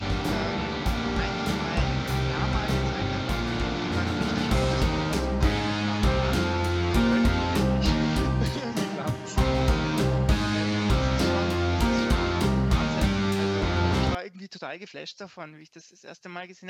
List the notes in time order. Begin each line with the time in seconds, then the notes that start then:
Already playing: G1 G2 D3 G3 A#3 D4 G4
0.00 D4 G4
0.10 A#3 D4 G4, kick, snare
0.15 G3
0.25 G1 G2 D3 G3 A#3, snare, closed hi-hat
0.30 D4 G4
0.56 D2 G3 A#3 D4 G4
0.71 G3 A#3 D4 G4
0.85 A#1 G2 D3 G3 A#3 D4, kick, closed hi-hat
0.89 G4
1.16 G3 A#3 D4, kick
1.21 G2 D3 G4
1.32 G3 A#3 D4 G4
1.46 D2 G2 D3 G3 A#3 D4, snare, closed hi-hat
1.50 G4
1.76 C2 C3 D#3 G3 C4 G4, kick
1.92 G3 C4 G4
2.07 C2 C3 D#3 G3 C4 G4, closed hi-hat
2.22 G3 C4 G4
2.37 C2 D#3 G3 C4 G4
2.53 G3 C4 G4, kick
2.67 C2 C3 D#3 G3 C4 G4, snare, closed hi-hat
2.98 G1 D#3 G3 C4 G4
3.14 G3 C4 G4
3.29 A#1 A#2 D3 A#3 D4 F4, kick, closed hi-hat
3.46 snare
3.59 D3 A#3 D4 F4, kick
3.75 A#3 D4 F4
3.89 F2 A#2 D3 A#3 D4 F4, snare
4.06 snare
4.20 D2 D3 A#3 D4 F4, snare
4.35 A#3 D4 F4, snare
4.51 C2 C3 G3 C4 D#4 G4 C5 D#5, kick, crash
4.68 snare
4.82 D#2 D#3 A#3 D#4, kick, ride
5.12 C2 C3 G3 D#4 G4 C5, snare, ride
5.42 G#2 G#3 D#4 G#4 D#5 G#5, kick, crash
6.03 C2 C3 G3 C4 D#4 G4 C5, kick, ride
6.33 F2 F3 C4 F4 C5 F5, snare, ride
6.64 ride
6.94 A#2 A#3 D#4 F4 G4 A#4 C5 G5, kick, ride
7.10 snare
7.25 F2 F3 C4 F4, kick, ride
7.55 C2 C3 G3 D#4 G4 C5, snare, ride
7.86 D#2 D#3 A#3 D#4, kick, ride
8.16 C2 C3 G3 D#4 G4 C5, kick, ride
8.46 A#5, ride
8.62 G#5
8.76 D#4 G4 D5 G5, snare, ride
8.93 F5
9.07 D#5, muted distorted electric guitar stroke, muted overdriven electric guitar stroke, muted picked electric bass stroke, ride
9.36 C2 C3 G3 C4 D#4 G4 C5, kick, ride
9.54 snare
9.68 D#2 D#3 A#3 D#4, kick, ride
9.97 C2 C3 G3 D#4 G4 C5, snare, ride
10.28 G#2 G#3 D#4 G#4 D#5 G#5, kick, crash
10.89 C2 C3 G3 C4 D#4 G4 C5, kick, ride
11.19 F2 F3 C4 F4 C5 F5, snare, ride
11.50 ride
11.80 A#2 A#3 D#4 F4 G4 A#4 C5 D#5, kick, ride
11.97 snare
12.10 F2 F3 C4 F4, kick, ride
12.41 C2 C3 G3 D#4 G4 A#4, snare, ride
12.71 D#2 D#3 A#3 D#4, kick, ride
13.01 G2 G3 D4 G4 D5, kick, ride
13.32 ride
13.62 F2 F3 C4 D#4 F4 G4 C5 D#5, kick
13.77 mid tom
13.93 C2 C3 G3 C4, snare
14.07 floor tom